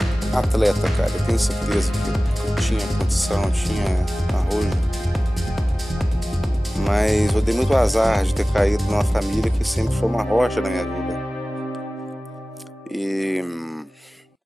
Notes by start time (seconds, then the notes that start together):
Already playing: G#3 G#4 C5 D#5 F5
0.00 kick, snare, closed hi-hat, maracas
0.11 closed hi-hat
0.21 G#1, open hi-hat, maracas
0.33 G#1, closed hi-hat, maracas
0.44 kick, closed hi-hat, maracas
0.54 G#1, closed hi-hat
0.65 open hi-hat, maracas
0.75 G#1, closed hi-hat, maracas
0.86 kick, snare, closed hi-hat, maracas
0.97 G#1, closed hi-hat
1.07 open hi-hat, maracas
1.18 G#1, closed hi-hat, maracas
1.29 kick, closed hi-hat, maracas
1.40 G#1, closed hi-hat
1.50 open hi-hat, maracas
1.61 G#1, closed hi-hat, maracas
1.72 kick, snare, closed hi-hat, maracas
1.83 closed hi-hat
1.94 G#1, open hi-hat, maracas
2.04 G#1, closed hi-hat, maracas
2.14 kick, closed hi-hat, maracas
2.26 G#1, snare, closed hi-hat
2.36 open hi-hat, maracas
2.47 G#1, closed hi-hat, maracas
2.57 kick, snare, closed hi-hat, maracas
2.69 G#1, closed hi-hat
2.79 open hi-hat, maracas
2.90 G#1, closed hi-hat, maracas
3.01 F3 F4 G5, kick, closed hi-hat, maracas
3.12 F1, closed hi-hat
3.22 open hi-hat, maracas
3.33 F1, closed hi-hat, maracas
3.44 kick, closed hi-hat, maracas
3.54 closed hi-hat
3.65 F1, open hi-hat, maracas
3.76 F1, closed hi-hat, maracas
3.86 kick, closed hi-hat, maracas
3.97 F1, closed hi-hat
4.08 open hi-hat, maracas
4.19 F1, closed hi-hat, maracas
4.29 kick, closed hi-hat, maracas
4.40 F1, closed hi-hat
4.51 open hi-hat, maracas
4.61 F1, closed hi-hat, maracas
4.72 kick, closed hi-hat, maracas
4.83 F1, closed hi-hat
4.93 open hi-hat, maracas
5.03 F1, closed hi-hat, maracas
5.15 kick, closed hi-hat, maracas
5.26 closed hi-hat
5.36 F1, open hi-hat, maracas
5.47 F1, closed hi-hat, maracas
5.57 kick, closed hi-hat, maracas
5.69 F1, closed hi-hat
5.79 open hi-hat, maracas
5.90 F1, closed hi-hat, maracas
6.01 kick, closed hi-hat, maracas
6.11 F1, closed hi-hat
6.22 open hi-hat, maracas
6.33 F1, closed hi-hat, maracas
6.44 D4 G4 C5, kick, closed hi-hat, maracas
6.54 G1, closed hi-hat
6.65 open hi-hat, maracas
6.76 G1, closed hi-hat, maracas
6.86 kick, closed hi-hat, maracas
6.97 closed hi-hat
7.08 G1, open hi-hat, maracas
7.19 G1, closed hi-hat, maracas
7.29 kick, closed hi-hat, maracas
7.40 G1, closed hi-hat
7.51 open hi-hat, maracas
7.61 G1, closed hi-hat, maracas
7.72 kick, closed hi-hat, maracas
7.83 G1, closed hi-hat
7.93 open hi-hat, maracas
8.04 G1, closed hi-hat, maracas
8.15 kick, closed hi-hat, maracas
8.26 G1, closed hi-hat
8.36 kick, open hi-hat, maracas
8.47 G1, closed hi-hat, maracas
8.58 kick, closed hi-hat, maracas
8.69 closed hi-hat
8.79 G1, open hi-hat, maracas
8.90 G1, closed hi-hat, maracas
9.01 kick, closed hi-hat, maracas
9.12 G1, closed hi-hat
9.21 open hi-hat, maracas
9.33 G1, closed hi-hat, maracas
9.43 kick, closed hi-hat, maracas
9.54 G1, closed hi-hat
9.65 open hi-hat, maracas
9.76 G1, closed hi-hat, maracas
9.86 C2 C3 C4 D#4 G4 D5